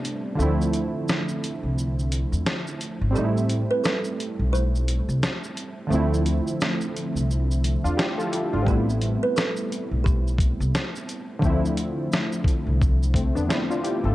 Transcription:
0.00 0.38 C3 soft
0.00 0.38 G3 soft
0.00 0.38 A3 soft
0.00 0.39 B3 soft
0.00 0.40 D4 soft
0.05 closed hi-hat medium
0.05 shaker medium
0.35 0.87 D2 medium
0.35 3.09 D3 medium
0.35 3.10 F3 medium
0.35 3.11 A3 medium
0.40 3.10 C4 medium
0.40 3.12 E4 medium
0.40 shaker medium
0.62 shaker soft
0.73 closed hi-hat medium
0.73 shaker soft
1.08 snare loud
1.08 shaker medium
1.28 shaker soft
1.44 closed hi-hat medium
1.44 shaker soft
1.63 2.23 C2 medium
1.78 shaker medium
1.99 shaker soft
2.12 closed hi-hat medium
2.12 shaker medium
2.32 2.44 E2 medium
2.32 shaker soft
2.46 snare loud
2.46 shaker medium
2.67 shaker soft
2.81 closed hi-hat medium
2.81 shaker medium
3.01 3.13 G#1 medium
3.11 3.63 A1 medium
3.11 5.85 G3 medium
3.11 5.86 A3 medium
3.11 5.85 C4 medium
3.16 3.24 D#4 medium
3.16 3.72 G4 medium
3.16 shaker soft
3.25 5.92 E4 medium
3.37 shaker soft
3.50 closed hi-hat medium
3.50 shaker soft
3.71 3.77 B4 medium
3.84 4.49 A4 medium
3.84 snare loud
3.84 shaker medium
4.04 shaker soft
4.20 closed hi-hat medium
4.20 shaker soft
4.39 4.99 B1 medium
4.53 5.52 C5 medium
4.53 shaker medium
4.75 shaker soft
4.88 closed hi-hat medium
4.88 shaker medium
5.09 5.20 C2 medium
5.09 shaker soft
5.23 snare loud
5.23 shaker medium
5.44 shaker soft
5.57 closed hi-hat medium
5.57 shaker medium
5.87 6.39 D2 medium
5.87 7.92 D3 medium
5.87 7.92 F3 medium
5.87 7.93 A3 medium
5.92 7.94 C4 medium
5.92 7.61 E4 medium
5.92 shaker soft
6.14 shaker soft
6.26 closed hi-hat medium
6.26 shaker soft
6.47 shaker soft
6.61 snare loud
6.61 shaker medium
6.81 shaker soft
6.96 closed hi-hat medium
6.96 shaker soft
7.15 7.75 C2 medium
7.15 shaker medium
7.31 shaker soft
7.51 shaker soft
7.64 closed hi-hat medium
7.64 shaker medium
7.84 7.96 E2 medium
7.84 7.97 D4 soft
7.84 7.97 F4 medium
7.84 shaker soft
7.97 8.18 E4 medium
7.97 8.17 G4 medium
7.97 snare loud
7.97 shaker medium
8.18 8.31 F4 medium
8.18 8.31 A4 medium
8.18 shaker soft
8.32 8.52 E4 soft
8.32 8.52 G4 medium
8.32 closed hi-hat medium
8.32 shaker soft
8.53 8.65 G#1 medium
8.53 8.86 D4 soft
8.53 8.86 F4 medium
8.63 11.37 G3 medium
8.63 11.38 A3 medium
8.63 11.36 C4 medium
8.63 kick medium
8.67 9.15 A1 loud
8.67 11.39 B3 medium
8.67 11.40 E4 medium
8.67 9.24 G4 medium
8.67 shaker medium
8.89 shaker soft
9.01 closed hi-hat medium
9.01 shaker soft
9.23 9.35 B4 medium
9.36 10.07 A4 medium
9.36 snare loud
9.36 shaker medium
9.56 shaker soft
9.72 closed hi-hat medium
9.72 shaker soft
9.91 10.51 B1 medium
10.04 11.04 G4 medium
10.04 kick medium
10.04 shaker soft
10.27 shaker soft
10.38 kick medium
10.38 closed hi-hat medium
10.38 shaker soft
10.60 10.72 C2 medium
10.60 shaker soft
10.75 snare loud
10.75 shaker medium
10.96 shaker soft
11.09 closed hi-hat medium
11.09 shaker soft
11.39 11.90 D2 medium
11.39 14.13 D3 medium
11.39 14.13 F3 medium
11.39 13.11 A3 medium
11.39 kick medium
11.44 13.12 C4 medium
11.44 13.13 E4 medium
11.44 shaker medium
11.65 shaker soft
11.77 closed hi-hat medium
11.77 shaker soft
12.12 snare loud
12.12 shaker medium
12.32 shaker soft
12.44 kick medium
12.44 closed hi-hat medium
12.44 shaker soft
12.67 13.26 C2 medium
12.82 kick medium
12.82 shaker soft
13.03 shaker soft
13.14 13.35 A3 soft
13.14 13.35 C4 medium
13.14 kick medium
13.14 closed hi-hat medium
13.14 shaker soft
13.35 13.47 E2 medium
13.35 13.49 B3 medium
13.35 13.48 D4 medium
13.35 shaker soft
13.49 13.69 C4 medium
13.49 13.69 E4 medium
13.49 snare loud
13.49 shaker medium
13.70 13.83 D4 medium
13.70 13.83 F4 medium
13.70 shaker medium
13.84 14.04 E4 soft
13.84 14.04 G4 medium
13.84 closed hi-hat medium
13.84 shaker soft
14.04 14.14 G#1 medium
14.04 14.14 F4 soft
14.04 14.14 A4 medium

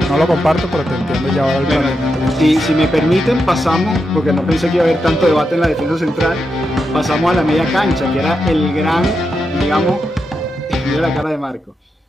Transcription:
0.00 0.54 F2 medium
0.00 0.56 F3 loud
0.00 0.69 F#4 medium
0.00 kick loud
0.00 snare medium
0.00 high conga medium
0.29 floor tom medium
0.29 low conga medium
0.57 1.10 F2 medium
0.57 1.13 F3 loud
0.57 kick loud
0.57 low conga medium
0.72 floor tom medium
0.86 mid tom medium
0.86 high conga medium
1.00 mid tom medium
1.14 1.41 F#2 medium
1.14 1.42 F#3 loud
1.14 kick loud
1.28 floor tom medium
1.28 high conga medium
1.41 1.69 F2 loud
1.41 1.69 F3 medium
1.41 low conga medium
1.56 high conga medium
1.70 2.51 C2 loud
1.70 2.54 C3 medium
1.70 kick loud
1.70 floor tom loud
1.95 2.26 D5 loud
2.13 floor tom medium
2.26 kick loud
2.26 snare medium
2.26 high conga medium
2.49 3.04 E5 medium
2.54 3.08 A#1 medium
2.54 3.10 A#2 loud
2.54 floor tom medium
2.54 low conga medium
2.83 kick loud
2.83 low conga medium
2.98 floor tom medium
3.11 3.64 C2 medium
3.11 3.67 C3 medium
3.11 mid tom medium
3.11 high conga medium
3.25 mid tom medium
3.40 kick loud
3.53 floor tom medium
3.53 high conga medium
3.66 4.47 F#2 medium
3.66 4.51 F#3 medium
3.66 low conga medium
3.81 high conga medium
3.95 kick loud
3.95 floor tom medium
4.23 high conga medium
4.37 floor tom medium
4.51 5.04 F2 medium
4.51 5.07 F3 medium
4.51 kick loud
4.51 high conga medium
4.79 5.09 D5 medium
4.79 floor tom medium
4.79 low conga medium
5.07 5.34 G2 medium
5.07 5.35 G3 loud
5.07 kick loud
5.22 floor tom medium
5.35 mid tom medium
5.35 high conga medium
5.64 kick loud
5.77 floor tom medium
5.77 high conga medium
5.90 low conga medium
6.07 mid tom medium
6.20 7.02 C2 medium
6.20 7.04 C3 loud
6.20 kick loud
6.20 floor tom medium
6.25 7.10 G4 medium
6.63 floor tom medium
6.75 kick loud
6.75 snare medium
6.75 high conga medium
7.05 7.58 A#1 medium
7.05 7.61 A#2 loud
7.05 floor tom medium
7.05 low conga medium
7.34 kick loud
7.34 low conga medium
7.48 floor tom loud
7.61 8.14 C2 medium
7.61 8.18 C3 medium
7.61 mid tom medium
7.61 high conga medium
7.76 8.29 E5 loud
7.76 mid tom medium
7.91 kick loud
8.04 floor tom medium
8.04 high conga medium
8.17 8.99 F#2 medium
8.17 9.03 F#3 medium
8.17 low conga medium
8.32 high conga medium
8.47 kick loud
8.47 floor tom medium
8.90 floor tom medium
9.03 9.56 F2 loud
9.03 9.59 F3 medium
9.03 kick loud
9.03 snare medium
9.03 high conga medium
9.31 floor tom medium
9.31 low conga medium
9.60 9.86 G2 medium
9.60 9.88 G3 loud
9.60 kick loud
9.60 low conga medium
9.74 floor tom medium
9.88 mid tom medium
9.88 high conga medium
10.03 10.56 C5 medium
10.03 mid tom medium
10.17 kick loud
10.31 floor tom medium
10.31 high conga medium
10.44 low conga medium
10.57 high conga medium
10.72 11.23 C2 loud
10.72 11.23 C3 loud
10.72 kick loud
10.72 floor tom medium
11.16 floor tom medium

